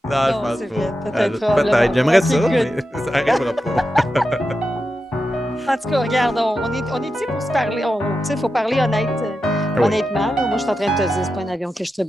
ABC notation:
X:1
M:4/4
L:1/8
Q:"Swing" 1/4=166
K:B
V:1 name="Grand piano"
z8 | z4 z e3 | B c B2 c2 B d | e f4 d3 |
G A G2 A2 G B | c d4 z3 | c d c2 d2 ^B d | ^e f e2 g f3 |]
V:2 name="Grand piano"
[B,,,B,,]2 [B,DF]2 [F,,,F,,]2 [B,DF]2 | [B,,,B,,]2 [B,EG]2 [E,,E,]2 [B,EG]2 | [B,,,B,,]2 [B,DF]2 [F,,,F,,]2 [B,,,B,,]2 | [A,,,A,,]2 [CF]2 [B,,,B,,]2 [B,DF]2 |
[G,,,G,,]2 [B,DF]2 [D,,,D,,]2 [B,DF]2 | [=G,,,=G,,]2 [A,DA]2 [^G,,,^G,,]2 [B,DG]2 | [D,,,D,,]2 [A,D=G]2 [^G,,,G,,]2 [^B,DF]2 | [C,,C,]2 [B,CG]2 [F,,,F,,]2 [A,EF]2 |]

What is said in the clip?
Non, je pense pas. peut-être. J'aimerais ça, good. mais ça n'arrivera pas. En tout cas, regarde, on, est, on est ici pour se parler. Il faut parler honnête, euh, Ah oui, honnêtement. là. Moi, je suis en train de te dire, c'est pas un avion que je tripe